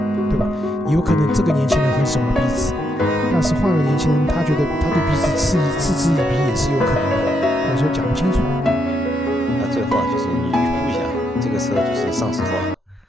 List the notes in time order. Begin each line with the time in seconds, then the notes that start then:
Already playing: G#2 D#3 G#3 B3 F#4 D#5
0.18 F#4
0.41 D#5
0.63 F#4
0.85 D#3
1.08 G#2
1.29 B3
1.50 D#5
1.71 D#4 F#4 D#5
1.92 D#3
2.03 B3
2.15 B3
2.35 C#4 C#5 D#5
2.57 F#4
2.66 B3
2.78 D#3
2.99 G#2 D#4 B4
3.23 B3
3.31 B3
3.45 D#5
3.65 F#4
3.86 D#3
4.07 B3
4.28 D#4 D#5
4.50 F#4
4.58 E4
4.70 D#3
4.91 F#2
5.12 C#4
5.24 D#5
5.34 B4
5.55 D#4 F#4
5.77 C#3
5.86 C#4
5.98 C#4
6.17 F#4 B4 C#5
6.38 F#4
6.49 E4
6.60 C#3
6.80 F#2 B4
6.96 D#5
7.01 C#4
7.11 C#5
7.22 B4
7.27 D#5
7.43 D#4 F#4 E5
7.64 C#3
7.74 C#4
7.84 C#4
8.03 B3 B4
8.25 F#4
8.45 C#3
8.65 E2 C#4 E5
8.86 C#4
9.05 B4
9.27 G#4
9.48 B2
9.70 C#4
9.91 B4 B5
10.12 G#4
10.33 B2
10.53 E2 E4 G#5
10.73 C#4
10.94 B4
11.13 B3 G#4
11.35 B2
11.44 C#4
11.55 C#4
11.75 F#4 B4 E5
11.96 G#4
12.07 E4
12.18 B2
12.39 F#2 D#4
12.60 D#4
12.70 C#4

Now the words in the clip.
对吧？有可能这个年轻人很喜欢彼此，但是换个年轻人，他觉得他对彼此嗤以嗤之以鼻也是有可能的，对，就讲不清楚。那最后啊，就是你预估一下这个车就是上市后啊，